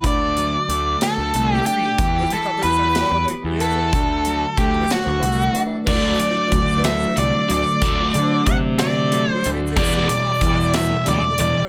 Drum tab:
CC |------|------|------|x-----|
HH |xxxxxx|xxxxxx|xxxxxx|-xxxxx|
SD |---o--|---o--|---o--|---o--|
BD |o-----|o-----|o-o---|o-o---|

CC |------|------|
HH |xxxxxx|xxxxxx|
SD |---o--|---o--|
BD |o-o---|o-o---|